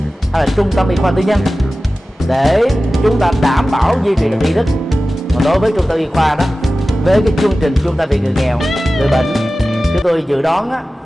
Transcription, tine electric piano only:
0.72 F3 A#3 C4 D4 A#4
0.96 E3 B3 C4 D4 G4
2.68 E3 B3 C4 D4 G4
2.93 E3 B3 C4 D4 G4
4.17 E5
4.41 C5
4.65 E3 B3 C4 D4 E4
4.89 F3 A#3 C4 D4 A4
6.61 F3 A#3 C4 D4 G4
6.88 F3 A#3 C4 D4 A4
8.59 F3 A#3 C4 D4 A4
8.84 G3 B3 D4 E4 A4
9.10 G3 B3 D4 E4 B4

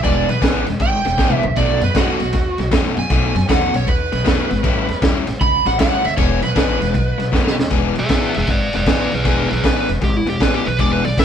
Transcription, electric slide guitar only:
0.04 D5
0.29 B4
0.82 G5
1.35 E5
1.57 D5
1.84 B4
1.98 F#4
2.99 G#5
3.50 F#5
3.76 C#5
3.88 B4
5.41 B5
5.67 F#5
5.81 F#5
6.05 E5
6.17 C#5
6.44 B4

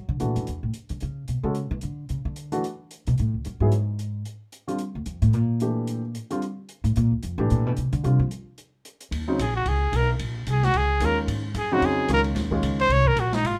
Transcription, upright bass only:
0.09 D3
0.21 A#2
0.36 F#2
0.48 E2
0.63 A2
0.90 D3
1.02 C#3
1.29 B2
1.43 C#3
1.71 E3
1.83 D3
2.10 C#3
2.25 D3
3.07 B2
3.19 A2
3.34 C#2
3.46 F#2
3.60 G#2
4.95 D2
5.06 F2
5.22 A2
5.34 A#2
6.84 A2
6.97 A#2
7.11 D2
7.23 F2
7.38 A2
7.51 A#2
7.66 B2
7.78 C3
7.93 D3
8.04 C3
8.20 F3
9.11 D#2
9.38 A#1
9.66 C#2
9.92 B1
10.20 A#1
10.47 C2
10.74 C#2
11.00 D#2
11.27 G#2
11.54 F#2
11.81 F2
12.09 C#2
12.35 D#2
12.62 C#2
12.89 C2
13.15 A#1
13.44 G#1

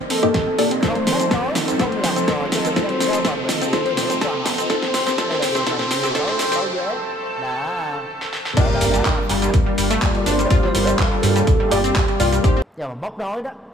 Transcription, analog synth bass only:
0.10 G1
0.58 C2
1.07 F1
1.55 F1
2.04 F1
2.52 F1
3.00 F1
3.49 F2
3.97 F1
4.46 F1
4.94 A1
5.42 A1
5.91 A1
6.39 A1
8.81 G1
9.29 G1
9.78 G1
10.26 G1
10.75 G1
11.23 G2
11.71 G1
12.20 C2

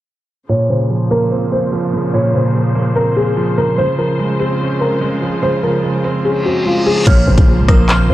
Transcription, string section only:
0.49 A#2 C#3 F3 C5
3.78 C#3 G#3 F4
7.07 A#3 F4 C5

